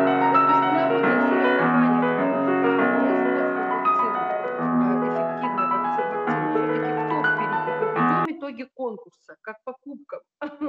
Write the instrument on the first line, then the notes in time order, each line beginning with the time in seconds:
grand piano
Already playing: F#1 F#2 C#3 F#4 A#4 E5
0.07 F#5
0.21 A#5
0.34 E6
0.49 A#5
0.62 F#5
0.75 E5
0.90 A#4
1.03 B1
1.17 F#2
1.31 F#4
1.44 B4
1.59 E2
1.74 B2
1.88 G#4
2.02 B4
2.18 F#2
2.32 C#3
2.48 F#4
2.64 A#4
2.78 B1
2.93 F#2
3.10 F#4
3.25 B4
3.40 D#5
3.56 F#5
3.71 B5
3.85 D#6
3.99 B5
4.15 F#5
4.30 D#5
4.44 B4
4.58 E2
4.72 B2
4.88 G#4
5.01 B4
5.15 E5
5.29 G#5
5.43 B5
5.58 E6
5.71 B5
5.84 G#5
5.98 B4
6.13 G#4
6.27 D#2
6.42 D#3
6.55 A4
6.69 B4
6.83 F#5
6.97 A5
7.11 B5
7.24 F#6
7.38 B5
7.53 A5
7.67 B4
7.82 A4
7.96 E2
8.09 B2